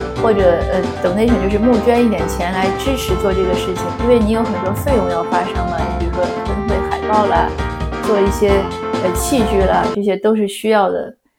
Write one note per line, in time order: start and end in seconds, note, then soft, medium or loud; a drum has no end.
0.00 0.13 B1 medium
0.00 0.14 A4 loud
0.06 muted conga soft
0.06 high conga medium
0.16 0.36 A1 medium
0.16 0.34 G2 medium
0.16 0.32 G3 medium
0.16 0.32 B3 medium
0.16 0.32 D4 medium
0.16 0.32 F4 medium
0.16 0.87 G4 medium
0.16 closed hi-hat medium
0.16 low conga medium
0.39 0.58 G1 medium
0.39 0.62 G3 medium
0.39 0.62 B3 medium
0.39 0.62 D4 medium
0.39 0.63 G4 medium
0.39 kick medium
0.39 closed hi-hat medium
0.39 muted conga soft
0.39 high conga medium
0.50 muted conga soft
0.61 0.80 G1 medium
0.61 kick medium
0.61 closed hi-hat medium
0.61 high conga medium
0.72 0.88 G3 medium
0.72 0.88 B3 medium
0.72 0.88 D4 medium
0.72 0.88 G4 medium
0.72 snare soft
0.72 closed hi-hat medium
0.83 0.94 F1 medium
0.83 1.10 D4 medium
0.83 0.93 G4 medium
0.83 0.94 B4 medium
0.83 0.94 D5 medium
0.83 snare loud
0.83 closed hi-hat medium
0.83 muted conga soft
0.83 high conga medium
0.95 1.19 G3 medium
0.95 1.19 B3 medium
0.95 1.19 D4 medium
0.95 1.19 G4 medium
0.95 closed hi-hat soft
0.95 muted conga soft
1.06 1.16 A#1 medium
1.06 1.98 D#4 medium
1.06 closed hi-hat medium
1.06 low conga medium
1.17 1.27 B1 medium
1.28 1.48 C2 medium
1.28 1.46 C3 medium
1.28 1.52 G3 medium
1.28 1.52 C4 medium
1.28 1.52 D#4 medium
1.28 1.52 G4 medium
1.28 kick loud
1.28 closed hi-hat medium
1.28 muted conga soft
1.28 low conga medium
1.51 1.71 G1 medium
1.51 kick medium
1.51 closed hi-hat medium
1.51 high conga soft
1.62 1.86 G3 medium
1.62 1.86 C4 medium
1.62 1.86 D#4 medium
1.62 1.86 G4 medium
1.73 1.93 D#2 medium
1.73 1.83 D#4 medium
1.73 1.84 G4 medium
1.73 1.84 C5 loud
1.73 snare medium
1.73 closed hi-hat medium
1.73 muted conga soft
1.84 muted conga soft
1.84 high conga medium
1.95 2.15 D2 medium
1.95 2.12 G3 medium
1.95 2.12 C4 medium
1.95 2.12 D#4 medium
1.95 2.12 G4 medium
1.95 2.41 A4 medium
1.95 closed hi-hat medium
1.95 low conga medium
2.18 2.48 C2 medium
2.18 2.37 G2 medium
2.18 2.42 G3 medium
2.18 2.42 C4 medium
2.18 2.42 D#4 medium
2.18 2.43 G4 medium
2.18 kick medium
2.18 closed hi-hat medium
2.18 muted conga soft
2.18 high conga medium
2.40 closed hi-hat medium
2.40 high conga medium
2.52 2.62 C2 medium
2.52 2.68 G3 medium
2.52 2.68 C4 medium
2.52 2.68 D#4 medium
2.52 2.68 G4 medium
2.52 snare soft
2.62 2.73 A1 medium
2.62 2.74 D#4 medium
2.62 2.74 G4 medium
2.62 2.85 G4 medium
2.62 2.74 C5 medium
2.62 snare loud
2.62 closed hi-hat medium
2.62 high conga medium
2.74 2.98 G3 medium
2.74 2.98 C4 medium
2.74 2.99 D#4 medium
2.74 2.99 G4 medium
2.74 closed hi-hat soft
2.74 muted conga soft
2.85 2.96 D#2 medium
2.85 4.39 A4 loud
2.85 kick medium
2.85 closed hi-hat medium
2.85 low conga medium
2.97 3.07 E1 medium
3.08 3.31 F1 loud
3.08 3.26 F2 medium
3.08 3.32 A3 medium
3.08 3.32 C4 medium
3.08 3.32 F4 medium
3.08 3.32 A4 medium
3.08 kick loud
3.08 closed hi-hat medium
3.08 low conga medium
3.18 muted conga soft
3.31 3.51 C2 medium
3.31 kick medium
3.31 closed hi-hat medium
3.43 3.67 A3 medium
3.43 3.67 C4 medium
3.43 3.67 F4 medium
3.43 3.67 A4 medium
3.53 3.73 A1 medium
3.53 3.64 F4 medium
3.53 3.64 A4 medium
3.53 3.65 C5 medium
3.53 snare medium
3.53 closed hi-hat medium
3.53 muted conga soft
3.65 high conga medium
3.75 3.96 G1 medium
3.75 3.94 F2 medium
3.75 3.92 A3 medium
3.75 3.92 C4 medium
3.75 3.92 F4 medium
3.75 3.92 A4 medium
3.75 closed hi-hat medium
3.75 low conga medium
3.87 snare soft
3.99 4.09 F1 medium
3.99 4.23 A3 medium
3.99 4.23 C4 medium
3.99 4.23 F4 medium
3.99 4.23 A4 medium
3.99 kick medium
3.99 closed hi-hat medium
3.99 high conga medium
4.10 4.20 A1 medium
4.10 muted conga soft
4.20 kick medium
4.20 closed hi-hat medium
4.20 high conga medium
4.33 4.42 F1 medium
4.33 4.49 A3 medium
4.33 4.49 C4 medium
4.33 4.49 F4 medium
4.33 4.49 A4 medium
4.43 4.53 G1 medium
4.43 4.54 F4 medium
4.43 4.54 A4 medium
4.43 4.54 C5 medium
4.43 snare medium
4.43 muted conga soft
4.43 high conga medium
4.54 4.79 A3 medium
4.54 4.79 C4 medium
4.54 4.79 F4 medium
4.54 4.79 A4 medium
4.54 muted conga soft
4.65 4.85 E1 medium
4.65 mid tom medium
4.65 low conga medium
4.77 floor tom medium
4.87 5.42 F1 medium
4.87 5.07 F2 medium
4.87 5.13 A3 medium
4.87 5.13 C4 medium
4.87 5.13 F4 medium
4.87 5.13 A4 medium
4.87 kick loud
4.87 closed hi-hat medium
4.87 low conga medium
4.93 5.54 A4 loud
5.00 muted conga soft
5.10 closed hi-hat medium
5.10 high conga soft
5.23 5.39 A3 medium
5.23 5.39 C4 medium
5.23 5.39 F4 medium
5.23 5.39 A4 medium
5.32 5.44 F4 medium
5.32 5.44 A4 medium
5.32 5.44 C5 medium
5.32 snare loud
5.32 closed hi-hat medium
5.32 muted conga soft
5.44 5.69 A3 medium
5.44 5.69 C4 medium
5.44 5.69 F4 medium
5.44 5.69 G4 medium
5.44 closed hi-hat soft
5.44 muted conga soft
5.44 high conga medium
5.55 5.65 A1 medium
5.55 5.99 F4 medium
5.55 kick medium
5.55 closed hi-hat medium
5.55 low conga medium
5.66 5.77 F1 medium
5.66 snare soft
5.78 5.98 C2 loud
5.78 5.97 D2 medium
5.78 6.03 A3 medium
5.78 6.03 C4 medium
5.78 6.03 F4 medium
5.78 6.03 A4 medium
5.78 kick medium
5.78 closed hi-hat medium
5.78 high conga medium
5.90 closed hi-hat soft
5.90 muted conga soft
6.00 6.40 F2 medium
6.00 kick medium
6.00 closed hi-hat medium
6.00 high conga medium
6.06 6.45 F4 medium
6.12 6.28 A3 medium
6.12 6.28 C4 medium
6.12 6.28 F4 medium
6.12 6.28 A4 medium
6.12 snare soft
6.23 6.34 F4 medium
6.23 6.34 A4 medium
6.23 6.34 C5 medium
6.23 snare loud
6.23 closed hi-hat medium
6.23 muted conga soft
6.23 high conga medium
6.35 6.59 A3 medium
6.35 6.59 C4 medium
6.35 6.59 F4 medium
6.35 6.59 A4 medium
6.35 muted conga soft
6.45 6.66 D2 medium
6.45 7.33 G4 medium
6.45 kick medium
6.45 closed hi-hat medium
6.45 low conga medium
6.68 7.08 D#2 loud
6.68 6.87 D#2 medium
6.68 6.93 A#3 medium
6.68 6.93 D#4 medium
6.68 6.93 G4 medium
6.68 6.93 A#4 medium
6.68 kick loud
6.68 closed hi-hat medium
6.68 low conga medium
6.91 closed hi-hat medium
6.91 high conga soft
7.02 7.18 A#3 medium
7.02 7.18 D#4 medium
7.02 7.18 G4 medium
7.02 7.18 A#4 loud
7.13 7.43 G2 medium
7.13 7.24 A#3 medium
7.13 7.24 D#4 medium
7.13 7.24 G4 medium
7.13 snare loud
7.13 closed hi-hat medium
7.13 muted conga soft
7.24 7.48 A#3 medium
7.24 7.48 D#4 medium
7.24 7.49 G4 medium
7.24 7.49 A#4 loud
7.24 closed hi-hat soft
7.24 muted conga soft
7.24 high conga medium
7.35 7.54 D#2 medium
7.35 kick medium
7.35 closed hi-hat medium
7.35 low conga medium
7.47 7.57 D#2 medium
7.47 snare soft
7.58 7.78 A#1 medium
7.58 7.82 A#3 medium
7.58 7.82 D#4 medium
7.58 7.82 G4 medium
7.58 7.83 A#4 loud
7.58 kick medium
7.58 closed hi-hat medium
7.58 high conga medium
7.70 closed hi-hat soft
7.70 muted conga soft
7.80 8.20 D#3 medium
7.80 8.02 D#5 medium
7.80 kick medium
7.80 closed hi-hat medium
7.80 high conga medium
7.92 8.08 A#3 medium
7.92 8.08 D#4 medium
7.92 8.08 G4 medium
7.92 8.08 A#4 medium
7.92 snare soft
8.03 8.14 A#3 medium
8.03 8.14 D#4 medium
8.03 8.14 G4 medium
8.03 8.45 C6 medium
8.03 snare loud
8.03 closed hi-hat medium
8.03 muted conga soft
8.03 high conga medium
8.14 8.38 A#3 medium
8.14 8.39 D#4 medium
8.14 8.39 G4 medium
8.14 8.39 A#4 medium
8.14 muted conga soft
8.26 8.46 E2 medium
8.26 kick medium
8.26 closed hi-hat medium
8.26 low conga medium
8.48 8.88 F2 loud
8.48 8.67 F2 medium
8.48 8.72 A3 medium
8.48 8.72 C4 medium
8.48 8.73 F4 medium
8.48 8.73 A4 medium
8.48 kick loud
8.48 closed hi-hat medium
8.48 low conga medium
8.54 9.21 A4 loud
8.59 muted conga soft
8.71 closed hi-hat medium
8.71 high conga soft
8.82 8.98 A3 medium
8.82 8.98 C4 medium
8.82 8.99 F4 medium
8.82 8.98 A4 medium
8.93 9.23 A2 medium
8.93 9.04 F4 medium
8.93 9.04 A4 medium
8.93 9.04 C5 medium
8.93 snare loud
8.93 closed hi-hat medium
8.93 muted conga soft
9.03 9.28 A3 medium
9.03 9.28 C4 medium
9.03 9.29 F4 medium
9.03 9.29 A4 medium
9.03 closed hi-hat soft
9.03 muted conga soft
9.03 high conga medium
9.14 kick medium
9.14 closed hi-hat medium
9.14 low conga medium
9.20 9.64 F4 medium
9.27 9.37 F2 medium
9.27 snare soft
9.38 9.58 C2 medium
9.38 9.56 D2 medium
9.38 9.63 A3 medium
9.38 9.63 C4 medium
9.38 9.63 F4 medium
9.38 9.63 A4 medium
9.38 kick medium
9.38 closed hi-hat medium
9.38 muted conga soft
9.38 high conga medium
9.50 closed hi-hat soft
9.59 9.95 F3 medium
9.59 9.95 A4 loud
9.59 kick medium
9.59 closed hi-hat medium
9.59 high conga medium
9.72 9.88 A3 medium
9.72 9.88 C4 medium
9.72 9.88 F4 medium
9.72 9.88 A4 medium
9.72 snare soft
9.82 9.93 F4 medium
9.82 9.93 A4 medium
9.82 9.94 C5 medium
9.82 snare loud
9.82 closed hi-hat medium
9.82 muted conga soft
9.82 high conga medium